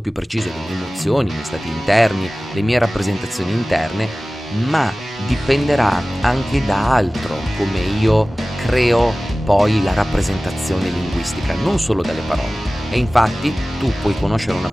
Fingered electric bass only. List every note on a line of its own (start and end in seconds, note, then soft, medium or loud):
5.30 5.88 D#1 medium
5.92 6.20 F#1 medium
6.23 6.51 D#1 medium
6.53 6.82 C#2 medium
6.85 7.13 D#1 medium
7.17 7.44 D#1 loud
7.46 7.74 G#1 medium
7.77 8.05 D#1 loud
8.07 8.35 D#1 medium
8.38 8.66 F#1 loud
8.69 8.97 F1 loud
8.99 9.27 D#1 loud
9.29 9.58 D#1 medium
9.59 9.88 C#2 loud
9.89 10.18 D#1 medium
10.21 10.78 D#1 medium
10.82 11.11 F#1 medium
11.12 11.41 D#1 loud
11.43 11.72 C#2 loud
11.74 12.02 D#1 medium
12.04 12.33 D#1 medium
12.35 12.64 G#1 medium
12.66 12.94 D#1 medium
12.97 13.25 D#1 medium
13.27 13.55 F#1 loud
13.57 13.86 F1 medium
13.87 14.16 D#1 medium
14.18 14.47 D#1 medium
14.49 14.70 C#2 loud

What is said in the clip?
più preciso le mie emozioni, i miei stati interni, le mie rappresentazioni interne, ma dipenderà anche da altro come io creo poi la rappresentazione linguistica, non solo dalle parole. E infatti tu puoi conoscere una